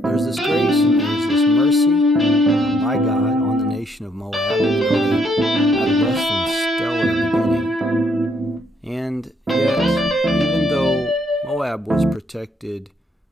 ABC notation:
X:1
M:4/4
L:1/16
Q:"Swing 16ths" 1/4=98
K:Am
V:1 name="Overdriven electric guitar"
z2 G2 D2 E2 D6 D2 | C8 z4 d A G c | G E A E D G D C E2 E6- | E6 z8 c d |
c d c d d8 z4 |]
V:2 name="Reed electric piano"
[A,,G,B,CE]2 z [A,,G,B,CE]4- [A,,G,B,CE] z6 [A,,G,B,CE] z | [A,,G,B,CD]2 z [A,,G,CEB]4- [A,,G,CEB] z6 [A,,G,B,CE] z | [A,,G,B,CD]2 z [A,,G,B,CE]4- [A,,G,B,CE] z6 [A,,G,B,CE] z | [A,,G,B,CE]2 z [A,,G,B,CE]4- [A,,G,B,CE] z6 [A,,G,B,CE] z |
[D,,F,A,CE]2 z [D,,F,A,CE]4- [D,,F,A,CE] z6 [D,,F,A,CE] z |]